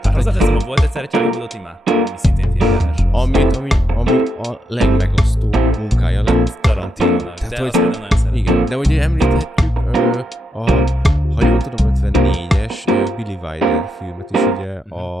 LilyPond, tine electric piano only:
\new Staff \with { instrumentName = "Tine electric piano" } { \time 4/4 \key c \mixolydian \tempo 4 = 82 r8 <bes d' f' a'>16 r8. <bes d' f' a'>16 <f' a'>16 r8 <bes d' f' a'>16 r8 <f' a'>16 <bes d' f' a'>16 r16 | r8 <c' e' g' a'>16 r8. <c' e' g' a'>16 <g' a'>16 r8 <c' e' g' a'>16 r8 <g' a'>16 <c' e' g' a'>16 r16 | r8 <c' d' f' a'>16 r8. <c' d' f' a'>16 <f' a'>16 r8 <c' d' f' a'>16 r8. <c' d' f' a'>16 r16 | r8 <bes d' f' g'>16 r8. <bes d' f' g'>16 r8. <bes d' f' g'>16 r8 <f' g'>16 <bes d' f' g'>16 r16 |
r8 <bes d' f' g'>16 r8. <bes d' f' g'>16 <f' g'>16 r8 <bes d' f' g'>16 r8 <f' g'>16 <bes d' f' g'>16 r16 | }